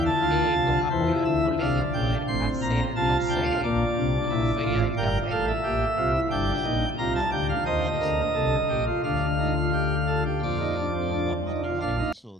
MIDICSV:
0, 0, Header, 1, 2, 480
1, 0, Start_track
1, 0, Tempo, 682594
1, 635, Time_signature, 4, 2, 24, 8
1, 2551, Tempo, 671141
1, 5431, Tempo, 691244
1, 8536, End_track
2, 0, Start_track
2, 0, Title_t, "Pipe organ"
2, 0, Program_c, 0, 19
2, 40, Note_on_c, 0, 81, 60
2, 153, Note_on_c, 0, 50, 66
2, 154, Note_on_c, 0, 38, 68
2, 154, Note_on_c, 0, 65, 81
2, 302, Note_off_c, 0, 50, 0
2, 303, Note_off_c, 0, 38, 0
2, 390, Note_on_c, 0, 36, 63
2, 391, Note_on_c, 0, 48, 59
2, 541, Note_off_c, 0, 36, 0
2, 542, Note_off_c, 0, 48, 0
2, 555, Note_off_c, 0, 81, 0
2, 568, Note_off_c, 0, 65, 0
2, 634, Note_on_c, 0, 64, 67
2, 635, Note_on_c, 0, 72, 75
2, 636, Note_on_c, 0, 40, 67
2, 637, Note_on_c, 0, 52, 66
2, 785, Note_off_c, 0, 40, 0
2, 785, Note_off_c, 0, 72, 0
2, 786, Note_off_c, 0, 52, 0
2, 877, Note_on_c, 0, 50, 59
2, 879, Note_on_c, 0, 38, 59
2, 880, Note_on_c, 0, 76, 67
2, 1026, Note_off_c, 0, 50, 0
2, 1027, Note_off_c, 0, 38, 0
2, 1028, Note_off_c, 0, 76, 0
2, 1050, Note_off_c, 0, 64, 0
2, 1122, Note_on_c, 0, 36, 62
2, 1122, Note_on_c, 0, 62, 58
2, 1123, Note_on_c, 0, 77, 69
2, 1124, Note_on_c, 0, 48, 62
2, 1270, Note_off_c, 0, 36, 0
2, 1271, Note_off_c, 0, 48, 0
2, 1271, Note_off_c, 0, 77, 0
2, 1358, Note_on_c, 0, 46, 65
2, 1359, Note_on_c, 0, 34, 64
2, 1359, Note_on_c, 0, 79, 74
2, 1507, Note_off_c, 0, 46, 0
2, 1508, Note_off_c, 0, 34, 0
2, 1508, Note_off_c, 0, 79, 0
2, 1533, Note_off_c, 0, 62, 0
2, 1602, Note_on_c, 0, 45, 61
2, 1602, Note_on_c, 0, 84, 72
2, 1603, Note_on_c, 0, 33, 65
2, 1604, Note_on_c, 0, 60, 63
2, 1749, Note_off_c, 0, 45, 0
2, 1749, Note_off_c, 0, 84, 0
2, 1750, Note_off_c, 0, 33, 0
2, 1841, Note_on_c, 0, 82, 72
2, 1842, Note_on_c, 0, 34, 63
2, 1842, Note_on_c, 0, 46, 64
2, 1988, Note_off_c, 0, 34, 0
2, 1988, Note_off_c, 0, 46, 0
2, 1988, Note_off_c, 0, 82, 0
2, 2012, Note_off_c, 0, 60, 0
2, 2079, Note_on_c, 0, 48, 63
2, 2080, Note_on_c, 0, 36, 65
2, 2080, Note_on_c, 0, 81, 77
2, 2081, Note_on_c, 0, 65, 69
2, 2226, Note_off_c, 0, 48, 0
2, 2227, Note_off_c, 0, 36, 0
2, 2227, Note_off_c, 0, 81, 0
2, 2315, Note_on_c, 0, 38, 62
2, 2315, Note_on_c, 0, 79, 70
2, 2318, Note_on_c, 0, 50, 61
2, 2417, Note_off_c, 0, 79, 0
2, 2433, Note_on_c, 0, 77, 72
2, 2462, Note_off_c, 0, 38, 0
2, 2464, Note_off_c, 0, 50, 0
2, 2488, Note_off_c, 0, 65, 0
2, 2535, Note_off_c, 0, 77, 0
2, 2554, Note_on_c, 0, 34, 74
2, 2554, Note_on_c, 0, 46, 74
2, 2554, Note_on_c, 0, 58, 79
2, 2555, Note_on_c, 0, 74, 74
2, 2702, Note_off_c, 0, 34, 0
2, 2702, Note_off_c, 0, 46, 0
2, 2702, Note_off_c, 0, 58, 0
2, 2796, Note_on_c, 0, 62, 74
2, 2797, Note_on_c, 0, 36, 69
2, 2798, Note_on_c, 0, 48, 68
2, 2943, Note_off_c, 0, 62, 0
2, 2944, Note_off_c, 0, 36, 0
2, 2944, Note_off_c, 0, 48, 0
2, 3029, Note_on_c, 0, 46, 68
2, 3030, Note_on_c, 0, 64, 76
2, 3032, Note_on_c, 0, 34, 71
2, 3179, Note_off_c, 0, 46, 0
2, 3179, Note_off_c, 0, 64, 0
2, 3181, Note_off_c, 0, 34, 0
2, 3273, Note_on_c, 0, 33, 72
2, 3275, Note_on_c, 0, 45, 76
2, 3275, Note_on_c, 0, 65, 81
2, 3379, Note_off_c, 0, 74, 0
2, 3422, Note_off_c, 0, 33, 0
2, 3423, Note_off_c, 0, 45, 0
2, 3423, Note_off_c, 0, 65, 0
2, 3511, Note_on_c, 0, 79, 76
2, 3512, Note_on_c, 0, 43, 70
2, 3513, Note_on_c, 0, 31, 67
2, 3513, Note_on_c, 0, 70, 85
2, 3660, Note_off_c, 0, 79, 0
2, 3661, Note_off_c, 0, 43, 0
2, 3662, Note_off_c, 0, 31, 0
2, 3662, Note_off_c, 0, 70, 0
2, 3751, Note_on_c, 0, 45, 67
2, 3751, Note_on_c, 0, 77, 69
2, 3752, Note_on_c, 0, 33, 70
2, 3752, Note_on_c, 0, 69, 82
2, 3855, Note_off_c, 0, 77, 0
2, 3871, Note_on_c, 0, 76, 62
2, 3900, Note_off_c, 0, 45, 0
2, 3901, Note_off_c, 0, 33, 0
2, 3901, Note_off_c, 0, 69, 0
2, 3986, Note_on_c, 0, 34, 73
2, 3987, Note_on_c, 0, 46, 71
2, 3988, Note_on_c, 0, 67, 85
2, 4136, Note_off_c, 0, 34, 0
2, 4137, Note_off_c, 0, 46, 0
2, 4138, Note_off_c, 0, 67, 0
2, 4224, Note_on_c, 0, 48, 65
2, 4226, Note_on_c, 0, 65, 74
2, 4228, Note_on_c, 0, 36, 68
2, 4331, Note_off_c, 0, 65, 0
2, 4344, Note_on_c, 0, 64, 80
2, 4375, Note_off_c, 0, 48, 0
2, 4378, Note_off_c, 0, 36, 0
2, 4387, Note_off_c, 0, 76, 0
2, 4450, Note_off_c, 0, 64, 0
2, 4466, Note_on_c, 0, 43, 69
2, 4467, Note_on_c, 0, 31, 72
2, 4467, Note_on_c, 0, 62, 86
2, 4467, Note_on_c, 0, 79, 75
2, 4617, Note_off_c, 0, 31, 0
2, 4617, Note_off_c, 0, 43, 0
2, 4617, Note_off_c, 0, 62, 0
2, 4704, Note_on_c, 0, 63, 80
2, 4706, Note_on_c, 0, 34, 68
2, 4706, Note_on_c, 0, 46, 66
2, 4855, Note_off_c, 0, 63, 0
2, 4856, Note_off_c, 0, 34, 0
2, 4857, Note_off_c, 0, 46, 0
2, 4882, Note_off_c, 0, 79, 0
2, 4949, Note_on_c, 0, 65, 76
2, 4950, Note_on_c, 0, 48, 66
2, 4951, Note_on_c, 0, 36, 70
2, 4951, Note_on_c, 0, 82, 73
2, 5054, Note_off_c, 0, 82, 0
2, 5073, Note_on_c, 0, 81, 63
2, 5099, Note_off_c, 0, 65, 0
2, 5100, Note_off_c, 0, 48, 0
2, 5101, Note_off_c, 0, 36, 0
2, 5176, Note_off_c, 0, 81, 0
2, 5188, Note_on_c, 0, 67, 78
2, 5188, Note_on_c, 0, 79, 72
2, 5189, Note_on_c, 0, 38, 67
2, 5189, Note_on_c, 0, 50, 68
2, 5294, Note_off_c, 0, 79, 0
2, 5312, Note_on_c, 0, 77, 65
2, 5340, Note_off_c, 0, 38, 0
2, 5340, Note_off_c, 0, 50, 0
2, 5340, Note_off_c, 0, 67, 0
2, 5417, Note_off_c, 0, 77, 0
2, 5433, Note_on_c, 0, 51, 69
2, 5434, Note_on_c, 0, 39, 68
2, 5435, Note_on_c, 0, 72, 80
2, 5435, Note_on_c, 0, 75, 69
2, 5580, Note_off_c, 0, 51, 0
2, 5581, Note_off_c, 0, 39, 0
2, 5581, Note_off_c, 0, 72, 0
2, 5671, Note_on_c, 0, 38, 64
2, 5671, Note_on_c, 0, 70, 72
2, 5672, Note_on_c, 0, 50, 64
2, 5819, Note_off_c, 0, 38, 0
2, 5819, Note_off_c, 0, 50, 0
2, 5819, Note_off_c, 0, 70, 0
2, 5906, Note_on_c, 0, 69, 74
2, 5907, Note_on_c, 0, 48, 64
2, 5908, Note_on_c, 0, 36, 64
2, 6056, Note_off_c, 0, 69, 0
2, 6057, Note_off_c, 0, 36, 0
2, 6057, Note_off_c, 0, 48, 0
2, 6150, Note_on_c, 0, 34, 56
2, 6150, Note_on_c, 0, 46, 55
2, 6151, Note_on_c, 0, 67, 63
2, 6254, Note_off_c, 0, 67, 0
2, 6258, Note_off_c, 0, 75, 0
2, 6271, Note_on_c, 0, 65, 61
2, 6299, Note_off_c, 0, 46, 0
2, 6300, Note_off_c, 0, 34, 0
2, 6375, Note_off_c, 0, 65, 0
2, 6392, Note_on_c, 0, 77, 61
2, 6393, Note_on_c, 0, 38, 59
2, 6393, Note_on_c, 0, 50, 65
2, 6393, Note_on_c, 0, 62, 64
2, 6542, Note_off_c, 0, 62, 0
2, 6633, Note_on_c, 0, 63, 59
2, 6736, Note_off_c, 0, 63, 0
2, 6753, Note_on_c, 0, 65, 57
2, 6857, Note_off_c, 0, 65, 0
2, 6872, Note_on_c, 0, 67, 55
2, 7022, Note_off_c, 0, 67, 0
2, 7108, Note_on_c, 0, 69, 61
2, 7215, Note_off_c, 0, 69, 0
2, 7223, Note_off_c, 0, 38, 0
2, 7223, Note_off_c, 0, 50, 0
2, 7223, Note_off_c, 0, 77, 0
2, 7237, Note_on_c, 0, 67, 55
2, 7341, Note_off_c, 0, 67, 0
2, 7356, Note_on_c, 0, 41, 58
2, 7356, Note_on_c, 0, 53, 59
2, 7356, Note_on_c, 0, 65, 60
2, 7356, Note_on_c, 0, 74, 56
2, 7461, Note_off_c, 0, 65, 0
2, 7476, Note_on_c, 0, 63, 53
2, 7581, Note_off_c, 0, 63, 0
2, 7597, Note_on_c, 0, 62, 58
2, 7701, Note_off_c, 0, 62, 0
2, 7719, Note_on_c, 0, 60, 50
2, 7822, Note_off_c, 0, 60, 0
2, 7835, Note_on_c, 0, 62, 59
2, 7977, Note_off_c, 0, 41, 0
2, 7977, Note_off_c, 0, 53, 0
2, 7977, Note_off_c, 0, 74, 0
2, 7985, Note_off_c, 0, 62, 0
2, 8076, Note_on_c, 0, 63, 52
2, 8180, Note_off_c, 0, 63, 0
2, 8198, Note_on_c, 0, 65, 53
2, 8300, Note_off_c, 0, 65, 0
2, 8316, Note_on_c, 0, 34, 79
2, 8317, Note_on_c, 0, 46, 81
2, 8317, Note_on_c, 0, 62, 65
2, 8318, Note_on_c, 0, 77, 71
2, 8419, Note_off_c, 0, 62, 0
2, 8438, Note_on_c, 0, 63, 62
2, 8464, Note_off_c, 0, 34, 0
2, 8465, Note_off_c, 0, 46, 0
2, 8536, Note_off_c, 0, 63, 0
2, 8536, Note_off_c, 0, 77, 0
2, 8536, End_track
0, 0, End_of_file